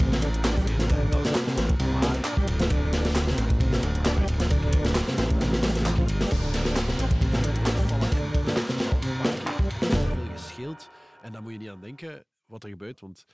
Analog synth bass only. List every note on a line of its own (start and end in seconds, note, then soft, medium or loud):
0.00 1.08 A1 loud
1.57 1.74 A1 loud
1.80 2.21 C2 loud
2.47 3.33 D1 medium
3.38 3.78 A1 loud
3.83 5.03 D1 loud
5.18 6.10 A1 loud
6.08 6.25 G1 loud
6.32 6.95 D1 loud
6.99 8.07 A1 loud
9.92 10.13 D1 medium